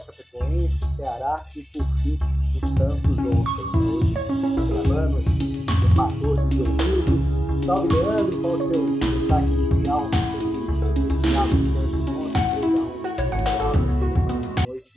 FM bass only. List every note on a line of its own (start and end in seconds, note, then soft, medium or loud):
0.41 0.75 C#2 medium
0.82 0.92 C#2 medium
1.79 2.14 C#2 medium
2.21 2.56 C#2 medium
2.63 2.97 C#2 medium
3.04 3.14 C#2 medium
4.57 4.76 B1 medium
4.85 5.19 C#2 loud
5.27 5.36 C#2 medium
6.24 6.58 C#2 medium
6.65 7.00 C#2 medium
7.07 7.42 C#2 medium
7.49 7.58 C#2 medium
9.02 9.20 B1 medium
9.29 9.64 C#2 medium
9.71 9.81 C#2 medium
10.68 11.03 C#2 medium
11.10 11.45 C#2 medium
11.52 11.86 C#2 medium
11.93 12.03 C#2 medium
13.18 13.28 B1 medium
13.32 13.51 G#1 loud
13.60 13.69 G#1 medium
13.74 14.08 C#2 medium
14.16 14.25 C#2 medium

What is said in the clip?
Chapecoense, o Ceará e, por fim, o Santos ontem. Né? Hoje a gente está gravando, aqui, dia 14 de outubro. Salve, Leandro! Qual o seu destaque inicial sobre esse Galo e Santos ontem, 3 a 1 do Galo, numa noite